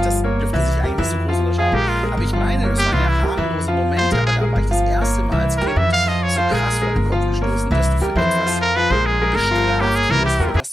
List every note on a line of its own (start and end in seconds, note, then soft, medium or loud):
0.00 0.49 G1 medium
0.00 0.19 F3 medium
0.00 0.19 F4 medium
0.00 0.19 F5 medium
0.24 0.48 A#3 medium
0.24 0.49 A#4 medium
0.24 0.49 C#5 medium
0.53 0.82 C2 loud
0.53 0.78 E3 medium
0.53 0.78 E4 medium
0.53 0.78 E5 medium
0.83 0.97 E2 medium
0.83 0.96 G3 medium
0.83 0.96 G4 medium
0.83 0.96 A#4 medium
0.98 1.68 F2 loud
0.98 1.23 E3 medium
0.98 1.23 E4 medium
0.98 1.23 E5 medium
1.29 1.53 F3 medium
1.29 1.53 F4 medium
1.29 1.54 F5 medium
1.58 1.70 F3 medium
1.58 1.71 F4 medium
1.58 1.75 G#4 medium
1.58 1.71 F5 medium
1.72 2.14 A#1 loud
1.72 1.98 G#3 medium
1.72 1.90 G4 medium
1.72 1.98 G#4 medium
1.72 1.98 A#4 medium
1.88 2.03 F4 medium
2.03 2.28 G#3 medium
2.03 2.28 G#4 medium
2.03 2.28 A#4 medium
2.17 2.87 G1 loud
2.33 2.57 F3 medium
2.33 2.58 F4 medium
2.33 2.58 F5 medium
2.63 2.88 A#3 medium
2.63 2.88 A#4 medium
2.63 2.88 C#5 medium
2.78 2.94 G4 loud
2.92 3.20 C2 medium
2.92 3.17 E3 medium
2.92 3.18 E4 medium
2.92 3.10 F4 medium
2.92 3.18 E5 medium
3.08 3.23 E4 medium
3.23 3.36 E2 medium
3.23 3.35 G3 medium
3.23 3.35 G4 medium
3.23 3.35 A#4 medium
3.37 4.07 F2 loud
3.37 3.62 E3 medium
3.37 3.62 E4 loud
3.37 3.62 E5 medium
3.67 3.92 F3 medium
3.67 3.92 F4 medium
3.67 3.92 F5 medium
3.96 4.09 F3 medium
3.96 4.09 F4 medium
3.96 4.11 C5 loud
3.96 4.09 F5 loud
4.11 4.54 A#1 loud
4.11 4.36 G#3 medium
4.11 4.36 G#4 medium
4.11 4.36 A#4 medium
4.11 4.26 A#4 medium
4.26 4.35 G#4 medium
4.41 4.66 G#3 medium
4.41 4.66 G#4 medium
4.41 4.66 A#4 medium
4.56 5.26 G1 loud
4.71 4.96 F3 medium
4.71 4.96 F4 medium
4.71 4.96 F5 medium
5.01 5.26 A#3 medium
5.01 5.26 A#4 medium
5.01 5.26 C#5 medium
5.32 5.59 C2 loud
5.32 5.56 E3 medium
5.32 5.57 E4 medium
5.32 5.57 E5 medium
5.57 5.69 A#4 medium
5.61 5.75 E2 medium
5.61 5.74 G3 medium
5.61 5.74 G4 medium
5.61 5.74 A#4 medium
5.67 5.79 C#5 medium
5.76 6.46 F2 loud
5.76 6.01 E3 medium
5.76 6.01 E4 medium
5.76 6.01 E5 medium
5.76 5.92 E5 medium
5.92 6.09 F5 loud
6.07 6.31 F3 medium
6.07 6.31 F4 medium
6.07 6.24 D#5 medium
6.07 6.31 F5 medium
6.23 6.39 C#5 medium
6.36 6.48 F3 medium
6.36 6.48 F4 medium
6.36 6.52 C5 medium
6.36 6.49 F5 medium
6.50 6.93 A#1 loud
6.50 6.75 G#3 medium
6.50 6.76 G#4 medium
6.50 6.94 G#4 medium
6.50 6.76 A#4 medium
6.81 7.06 G#3 medium
6.81 7.06 G#4 medium
6.81 7.06 A#4 medium
6.96 7.65 G1 loud
7.12 7.36 F3 medium
7.12 7.36 F4 medium
7.12 7.36 F5 medium
7.41 7.66 A#3 medium
7.41 7.66 A#4 medium
7.41 7.66 C#5 medium
7.71 7.99 C2 loud
7.71 7.96 E3 medium
7.71 7.96 E4 loud
7.71 7.96 E5 medium
8.00 8.14 E2 medium
8.00 8.13 G3 medium
8.00 8.14 G4 medium
8.00 8.14 A#4 medium
8.16 8.85 F2 loud
8.16 8.41 E3 medium
8.16 8.40 E4 medium
8.16 8.58 C5 medium
8.16 8.41 E5 medium
8.46 8.70 F3 medium
8.46 8.70 F4 medium
8.46 8.71 F5 medium
8.61 8.77 A#4 loud
8.76 8.88 F3 medium
8.76 8.88 F4 loud
8.76 8.92 B4 loud
8.76 8.89 F5 medium
8.90 9.32 A#1 loud
8.90 9.16 G#3 medium
8.90 9.16 G#4 medium
8.90 9.16 A#4 medium
8.90 9.07 C5 loud
9.06 9.37 G#4 medium
9.21 9.45 G#3 medium
9.21 9.46 G#4 medium
9.21 9.46 A#4 medium
9.35 10.04 G1 loud
9.35 9.82 A#4 loud
9.51 9.75 F3 medium
9.51 9.75 F4 medium
9.51 9.75 F5 medium
9.80 10.05 A#3 medium
9.80 9.97 G4 medium
9.80 10.05 A#4 medium
9.80 10.05 C#5 medium
9.96 10.12 G#4 loud
10.10 10.38 C2 loud
10.10 10.34 E3 medium
10.10 10.35 E4 medium
10.10 10.25 A#4 loud
10.10 10.35 E5 medium
10.25 10.53 G4 medium
10.39 10.53 E2 medium
10.39 10.52 G3 medium
10.39 10.52 G4 medium
10.39 10.52 A#4 medium
10.54 10.60 F2 medium
10.54 10.60 E3 medium
10.54 10.60 E4 medium
10.54 10.60 G#4 loud
10.54 10.60 E5 medium